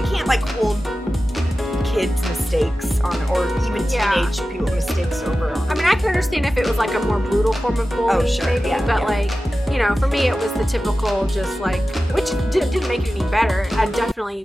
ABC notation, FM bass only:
X:1
M:4/4
L:1/16
Q:"Swing 16ths" 1/4=136
K:G#m
V:1 name="FM bass" clef=bass
z2 G,,,3 G,,,3 z G,,,3 D,, z2 G,,, | z2 A,,,3 A,,,3 z A,,,3 A,,,3 G,,,- | G,,,2 G,,,3 G,,,3 z G,,,3 D,, z2 G,,, | z2 C,,3 C,,3 z C,,3 G,,, z2 G,,, |
z2 G,,,3 G,,,3 z G,,,3 D,, z2 G,,, | z2 A,,,3 A,,,3 z A,,,3 E,, z2 A,,, | z2 G,,,3 G,,,3 z G,,,3 D,, z2 G,,, | z2 C,,3 C,,3 z C,,3 G,,, z2 G,,, |]